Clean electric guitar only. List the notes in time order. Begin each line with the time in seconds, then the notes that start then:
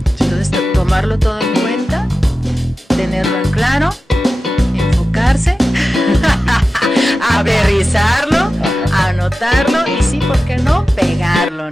0.53 G3 D4 F#4 B4
1.41 G3 D4 F#4 B4
1.54 G3 D4 F#4 B4
3.24 G3 D4 F#4 B4
4.10 G3 D4 F#4 B4
4.45 G3 D4 F#4 B4
4.78 G3 D4 F#4 B4
5.94 G3 C#4 E4 B4
6.82 G3 C#4 E4 B4
6.95 G3 C#4 E4 B4
8.64 G3 D4 F#4 B4
9.52 G3 D4 F#4 B4
9.86 G3 D4 F#4 B4
10.21 G3 D4 F#4 B4
11.34 G3 D4 F#4 B4